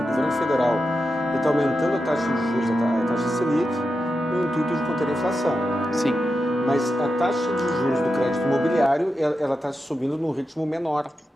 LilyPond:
<<
  \new Staff \with { instrumentName = "Pipe organ" } { \time 3/4 \key b \phrygian \tempo 4 = 61 <c' e'>2 <ais e'>4 | <b dis'>2. | <b dis'>2 <b e'>4 | }
  \new Staff \with { instrumentName = "Pipe organ" } { \clef bass \time 3/4 \key b \phrygian <c,, c,>8 e,8 d,8 e,8 <fis,, fis,>8 ais,8 | <b,, b,>8 g,8 e,8 dis,8 fis,8 g,8 | <a,, a,>8 b,8 a,8 fis,8 <g,, g,>8 a,8 | }
>>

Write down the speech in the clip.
O governo federal está aumentando a taxa de juros, a, ta, a taxa Selic, no intuito de conter a inflação. Sim. Mas a taxa de juros do crédito imobiliário ela está subindo num ritmo menor.